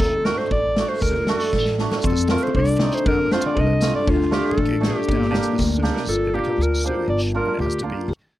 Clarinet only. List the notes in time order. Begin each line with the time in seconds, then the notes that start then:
Already playing: A4
0.25 A#4
0.38 C5
0.52 D5
0.89 C5
1.01 A#4
1.29 A4
2.07 A4
2.30 A#4
2.43 C5
2.56 D5
2.94 C5
3.07 A#4
3.32 C5
3.46 D5
3.60 D#5
3.95 D5
4.09 F4
4.33 G4
4.45 A4
4.82 G4
6.08 A4
6.34 G4
6.63 A#4
6.85 C5
7.09 D5
7.35 A#4
7.60 G4
7.84 F4